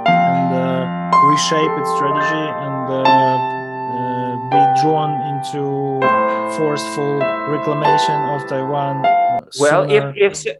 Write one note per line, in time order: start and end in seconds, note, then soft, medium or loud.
0.00 0.10 A#4 soft
0.00 0.10 D5 medium
0.06 3.04 F2 medium
0.06 1.14 F5 medium
1.13 2.13 C6 medium
1.63 3.04 G4 soft
1.63 3.04 A4 soft
2.11 3.04 D#5 soft
2.11 3.06 C6 soft
2.17 3.07 G6 soft
2.17 3.09 A6 soft
3.05 5.99 C3 medium
3.05 4.53 A5 loud
4.52 5.98 G4 soft
4.52 5.99 B4 soft
4.52 6.02 G5 medium
6.02 9.39 A2 medium
6.02 7.22 C5 medium
7.21 7.85 E5 medium
7.85 9.39 G4 soft
7.85 9.39 B4 soft
7.85 9.05 A5 medium
9.04 9.39 F5 medium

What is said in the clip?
and uh, reshape its strategy and uh, uh, be drawn into forceful reclamation of Taiwan. Uh, Well, if if